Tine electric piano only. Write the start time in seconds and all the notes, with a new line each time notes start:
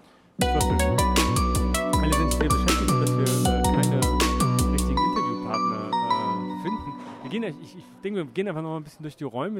0.39 F#3 B3 D4
0.43 F#4 B4
2.87 F#3 B3 D4 F#4 B4
3.42 F#3 B3 D4
3.47 F#4 B4